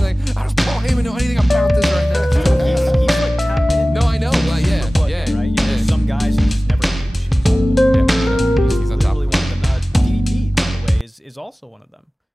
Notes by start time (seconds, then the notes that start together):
Already playing: G1
0.27 closed hi-hat
0.57 A1, snare, closed hi-hat
0.88 F3 A3 B3, kick, closed hi-hat
1.07 muted fingered electric bass stroke
1.19 B1, closed hi-hat
1.39 kick, snare
1.50 D5, closed hi-hat
1.70 kick
1.82 D2, snare, closed hi-hat
2.15 B4, closed hi-hat
2.32 kick, closed hi-hat
2.45 C2 E3 A#3 D4 C5, kick, closed hi-hat
2.77 closed hi-hat
2.94 kick
3.07 A#1 D5, snare, closed hi-hat
3.39 E5, closed hi-hat
3.57 kick
3.69 D2, closed hi-hat
4.01 kick, closed hi-hat
4.31 C2 E3 A#3 D4, snare, closed hi-hat
4.64 G1, kick, snare, closed hi-hat
4.82 closed hi-hat
4.95 F1, kick, closed hi-hat
5.27 G3 A3 D4, closed hi-hat
5.57 G1, snare, closed hi-hat
5.88 A1, kick, closed hi-hat
6.20 G1 G3 A3 D4, closed hi-hat
6.38 kick, snare
6.51 closed hi-hat
6.70 kick
6.82 F1, snare, closed hi-hat
7.13 F1, closed hi-hat
7.32 kick, closed hi-hat
7.45 G1 F3 A#3 C4 A4, kick, closed hi-hat
7.77 C5, closed hi-hat
7.94 kick
8.08 A1 A4, snare, closed hi-hat
8.27 A#4
8.38 A1 F3 A3 A#3 C4, closed hi-hat
8.57 G4, kick
8.69 G1 F4, closed hi-hat
9.01 kick, closed hi-hat
9.32 F1, snare, closed hi-hat
9.64 kick, snare, closed hi-hat
9.82 closed hi-hat
9.94 G1 F3 A3 B3, kick, closed hi-hat
10.26 closed hi-hat
10.56 F1, snare, closed hi-hat
10.88 kick, closed hi-hat